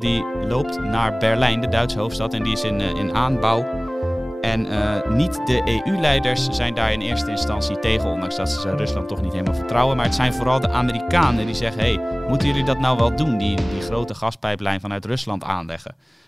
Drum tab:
SD |--------|--------|--------|--------|
BD |--------|--------|--------|--------|

SD |--o---o-|--o---o-|
BD |o-o-o-o-|o-o-o-o-|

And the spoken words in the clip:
Die loopt naar Berlijn, de Duitse hoofdstad, en die is in, in aanbouw. En niet de EU-leiders zijn daar in eerste instantie tegen, ondanks dat ze Rusland toch niet helemaal vertrouwen. Maar het zijn vooral de Amerikanen die zeggen: hey, moeten jullie dat nou wel doen, die, die grote gaspijplijn vanuit Rusland aanleggen?